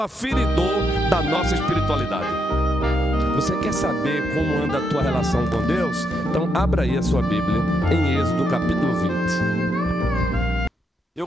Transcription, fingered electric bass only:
0.32 C2
0.80 A#1
0.95 A1
1.43 A#1
1.58 muted fingered electric bass stroke
1.75 G1
2.52 C2
2.83 C2
4.25 muted fingered electric bass stroke
4.39 D#2
5.01 D2
5.33 D2
6.58 C2
7.06 C2
7.38 muted fingered electric bass stroke
7.52 D2
7.83 F2
9.25 muted fingered electric bass stroke
9.40 A2
10.03 A#1
10.34 A#1

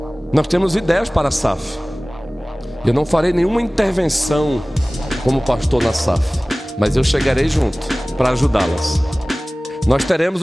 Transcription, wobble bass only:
Already playing: D#1
4.76 D#1
5.29 D#1
5.81 D#2
6.33 D#1
7.56 D#1
8.08 D#1
8.60 D#2
9.13 D#1
10.00 F#1

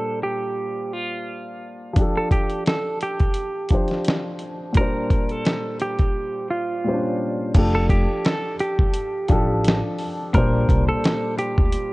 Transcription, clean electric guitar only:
Already playing: A4
0.23 G4
0.93 F4
2.18 A4
2.32 G4
2.68 A4
3.03 G4
4.77 A#4
5.31 A4
5.82 G4
6.50 F4
7.75 A4
7.90 G4
8.26 A4
8.60 G4
10.34 A#4
10.88 A4
11.39 G4

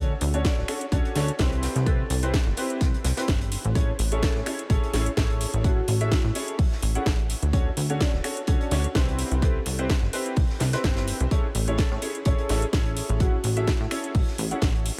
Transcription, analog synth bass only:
Already playing: D2
0.21 D2
0.58 D1
0.92 D2
1.16 D2
1.39 C2
1.76 C2
2.10 C2
2.46 G1
2.81 C2
3.05 C2
3.28 G1
3.65 A1
3.99 A1
4.36 A2
4.70 A1
4.93 A1
5.17 A1
5.53 A1
5.88 A1
6.24 A2
6.59 A1
6.82 A1
7.06 A1
7.43 D2
7.77 D2
8.13 D1
8.48 D2
8.71 D2
8.95 C2
9.31 C2
9.66 C2
10.02 G1
10.37 C2
10.60 C2
10.84 G1
11.20 C2
11.55 A1
11.91 A2
12.26 A1
12.49 A1
12.73 A1
13.09 A1
13.44 A1
13.80 A2
14.15 A1
14.38 A1
14.62 A1

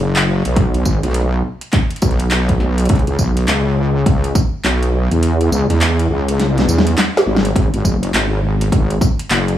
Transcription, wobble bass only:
0.00 F#1
0.46 B1
0.86 G#1
1.04 B1
2.02 B1
2.90 C#2
3.08 C#2
3.19 B1
3.48 C#2
4.06 C#2
4.64 B1
5.11 E2
5.52 C#2
5.69 E2
6.10 C#2
6.68 E2
7.26 G#1
7.56 G#1
7.74 G#1
7.85 F#1
8.14 G#1
8.72 G#1
9.30 F#1

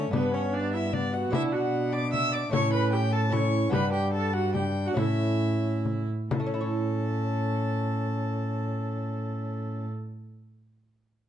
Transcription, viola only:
Already playing: C#4
0.14 B3
0.34 C#4
0.53 D4
0.73 E4
0.93 D4
1.13 F#4
1.32 E4
1.52 F#4
1.92 D5
2.12 E5
2.32 D5
2.53 C#5
2.73 B4
2.93 G4
3.12 A4
3.33 C#5
3.73 B4
3.93 G4
4.13 A4
4.34 F#4
4.55 G4
4.86 F#4
4.97 E4
6.32 A4

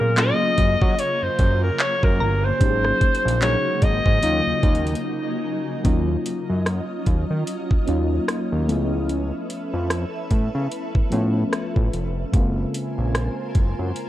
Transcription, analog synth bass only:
0.01 A#2
0.58 F#2
0.82 F#3
1.23 F#2
1.39 F#2
2.03 F#2
2.21 G1
2.61 G#1
3.25 A#1
3.83 G#1
4.06 G#2
4.23 D#2
4.47 D#2
4.64 D#2
5.85 D#2
6.49 F#2
7.07 D#2
7.30 D#3
7.71 D#2
7.88 D#2
8.52 D#2
8.69 C#2
9.74 F2
10.31 A2
10.55 C#3
10.95 A2
11.12 A2
11.76 A1
11.94 F1
12.34 F#1
12.98 A#1
13.56 F#1
13.79 F#2

